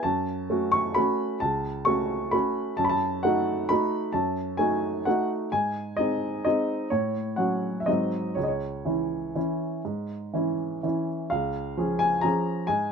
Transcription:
0.03 F#2 A5
0.50 A3 C#4 F#4
0.72 C#6
0.94 A3 C#4 F#4 B5
1.40 C#2 A5
1.85 A3 C#4 F#4 C#6
2.31 A3 C#4 F#4 B5
2.77 F#2 A5
2.84 B5
2.89 A5
3.23 A3 D#4 F#4 F#5
3.69 A3 D#4 F#4 B5
4.13 F#2 A5
4.57 A3 D#4 F#4 G#5
5.05 A3 D#4 F#4 F#5
5.52 G#2 G#5
5.97 G#3 C4 D#4 D#5
6.45 G#3 C4 D#4 D#5
6.90 A2 C#5
7.36 F#3 C#4 F#4 F#5
7.80 E5
7.86 G#2 F#3 C4 D#4 D#5
8.35 C#2 C#5
8.43 D#5
8.48 C#5
8.85 E3 C#4 E4
9.35 E3 C#4 E4
9.85 G#2
10.34 E3 C#4 E4
10.83 E3 C#4 E4
11.30 C#2 F5
11.77 F3 C#4 G#4
11.99 G#5
12.21 F3 C#4 G#4 A#5
12.67 G#2 G#5

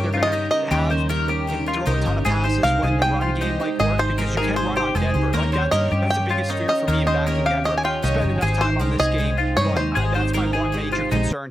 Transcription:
Already playing: G2 C#3 D#3 G3 C#4 D#4 G4 A#4 C#5
0.13 C#4 F4 G4 A#4
0.23 D#5
0.32 D#3 C#4 D#4 G4 A#4
0.51 C#4 G4 A#4 D#5
0.71 D#2 D#3 C#4 G4 A#4
0.90 C#4 G4 A#4 C5
1.09 D#3 C#4 G4 A#4
1.28 C#4 G4 A#4
1.47 D#3 C#4 G4 A#4
1.66 C#4 F4 G4 A#4
1.86 C2 D#3 C#4 D#4 G4 A#4
2.05 G1 C#4 G4 A#4
2.25 G#1 C3 G#3 D#4 G4 G#4 C5 G5
2.44 D#4 G4 C5
2.63 C2 G#3 D#4 G4 A#4 C5 F5
2.83 C2 D#4 G4 G#4 C5
3.02 G#3 D#4 G4 C5 G5
3.21 D#4 F4 G4 C5
3.41 G#3 D#4 G4 C5
3.60 D#4 G4 C5
3.79 G#1 G#3 D#4 G4 G#4 C5 D#5
3.98 D#4 G4 C5
4.18 G#3 D#4 G4 A#4 C5
4.37 D#4 G4 G#4 A#4 C5
4.56 G#3 D#4 G4 C5
4.76 D#4 G4 C5
4.95 F1 G#3 D#4 G4 G#4 C5
5.14 C#2 D#4 G4 C5
5.33 D#2 D#3 A#3 C#4 G4 A#4 C#5 G5
5.52 C#4 G4 C5 C#5
5.71 G2 D#3 A#3 C#4 G4 A#4 C#5 D#5
5.91 G2 C#4 G4 C#5
6.10 A#3 C#4 G4 C#5 G5
6.29 C#4 F4 G4 C#5
6.48 D#3 A#3 C#4 D#4 G4 C#5
6.68 C#4 G4 C#5 D#5
6.88 D#2 D#3 A#3 C#4 G4 A#4 C#5
7.07 C#4 G4 C5 C#5 D#5
7.26 D#3 A#3 C#4 G4 A#4 C#5
7.46 C#4 G4 C#5 F5
7.64 A#3 C#4 G4 C#5 D#5
7.78 G#5
7.83 C#4 F4 G4 C#5 G5
8.02 C2 D#3 A#3 C#4 D#4 G4 C#5
8.21 G1 C#4 G4 C#5
8.41 G#1 C3 G#3 D#4 G4 G#4 C5
8.61 D#4 G4 C5
8.79 C2 G#3 D#4 G4 A#4 C5
8.99 C2 D#4 G4 G#4 C5 D#5
9.18 G#3 D#4 G4 C5
9.37 D#4 F4 G4 C5
9.57 G2 G#3 D#4 G4 C5 C#5
9.76 D#2 D#4 G4 C5
9.95 G#1 G#3 D#4 G4 G#4 C5
10.14 D#4 G4 C5
10.33 G#3 D#4 G4 A#4 C5
10.53 D#4 G4 G#4 C5
10.72 G#3 D#4 G4 C5
10.92 D#4 F4 G4 C5
11.11 A#1 G#3 D#4 G4 C5

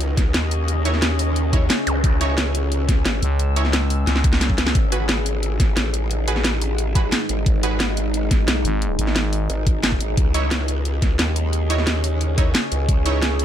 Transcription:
Already playing: C#2 C#4 D#4 E4 G#4 C#5 D#5
0.00 closed hi-hat
0.17 C#2, kick, snare, closed hi-hat
0.34 D#2, snare, closed hi-hat
0.51 closed hi-hat
0.68 closed hi-hat
0.85 D#4 E4 C#5, closed hi-hat
0.94 snare
1.02 snare, closed hi-hat
1.19 open hi-hat
1.36 closed hi-hat
1.53 D#4 E4 C#5, kick, closed hi-hat
1.70 snare, closed hi-hat
1.87 C#2, closed hi-hat, zap
2.04 C#2 E6, kick, closed hi-hat
2.21 D#4 E4 C#5, closed hi-hat
2.38 snare, closed hi-hat
2.55 closed hi-hat
2.72 closed hi-hat
2.89 C#2, kick, snare, closed hi-hat
3.06 G#1, snare, closed hi-hat
3.23 C#2, closed hi-hat
3.39 closed hi-hat
3.56 D#4 E4 C#5, closed hi-hat
3.65 snare
3.73 snare, closed hi-hat
3.90 open hi-hat
4.07 C#2, snare, closed hi-hat
4.16 snare
4.24 kick, closed hi-hat
4.33 snare
4.41 snare, closed hi-hat
4.50 kick
4.58 C#2, snare, closed hi-hat
4.67 snare
4.75 G#1 G#3 D#4, kick, closed hi-hat
4.92 F#4 G#4 B4, closed hi-hat
5.09 snare, closed hi-hat
5.26 closed hi-hat
5.43 closed hi-hat
5.60 G#1, kick, snare, closed hi-hat
5.77 A1, snare, closed hi-hat
5.94 closed hi-hat
6.11 closed hi-hat
6.28 F#4 G#4 B4, closed hi-hat
6.36 snare
6.45 snare, closed hi-hat
6.61 open hi-hat
6.78 closed hi-hat
6.95 F#4 G#4 B4, kick, closed hi-hat
7.12 snare, closed hi-hat
7.29 G#1, closed hi-hat
7.46 G#1, kick, closed hi-hat
7.63 F#4 G#4 B4, closed hi-hat
7.80 snare, closed hi-hat
7.97 closed hi-hat
8.14 closed hi-hat
8.31 G#1, kick, snare, closed hi-hat
8.48 B1, snare, closed hi-hat
8.65 G#1, closed hi-hat
8.82 closed hi-hat
8.99 G#1, closed hi-hat
9.07 snare
9.16 snare, closed hi-hat
9.33 open hi-hat
9.50 G#1, closed hi-hat
9.67 kick, closed hi-hat
9.84 snare, closed hi-hat
9.92 kick
10.00 G#1, closed hi-hat
10.17 C#2 C#4 G#4 D#5, kick, closed hi-hat
10.34 D#4 E4 C#5, closed hi-hat
10.51 snare, closed hi-hat
10.68 closed hi-hat
10.85 closed hi-hat
11.02 C#2, kick, snare, closed hi-hat
11.19 D#2, snare, closed hi-hat
11.36 closed hi-hat
11.53 closed hi-hat
11.70 D#4 E4 C#5, closed hi-hat
11.78 snare
11.87 snare, closed hi-hat
12.04 open hi-hat
12.21 closed hi-hat
12.38 D#4 E4 C#5, kick, closed hi-hat
12.55 snare, closed hi-hat
12.72 C#2, closed hi-hat
12.89 C#2 E6, kick, closed hi-hat
13.06 D#4 E4 C#5, closed hi-hat
13.23 snare, closed hi-hat
13.39 closed hi-hat

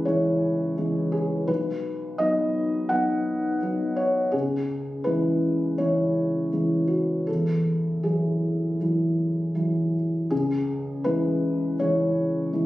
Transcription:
Already playing: C#2 E3 G#3 E4 G#4 B4
0.05 E3 G#3 E4 C#5
0.77 E3 G#3 E4
1.12 G#4
1.48 B1 B4
2.18 F#3 B3 D#4 D#5
2.89 F#3 B3 D#4 F#5
3.62 F#3 B3 D#4
3.96 C#5
4.32 C#2 G#4
5.04 E3 G#3 E4 B4
5.78 E3 G#3 E4 C#5
6.52 E3 G#3 E4
6.87 F#4
7.27 E2 A4
8.03 E3 F#3 E4 G#4
8.80 E3 F#3 E4
9.55 E3 F#3 E4
10.30 C#2 G#4
11.04 E3 G#3 E4 B4
11.79 E3 G#3 E4 C#5
12.53 E3 G#3 E4

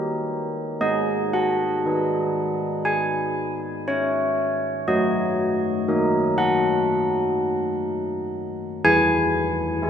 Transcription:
Already playing: G4 A#4 D#5
0.81 G#3 D#5
1.33 F#5
1.86 D#4 B4
2.85 G#5
3.88 C#5
4.88 F#3 D#5
5.88 D#4 A#4
6.38 F#5
8.84 E3 G#5
9.82 E4 G#4

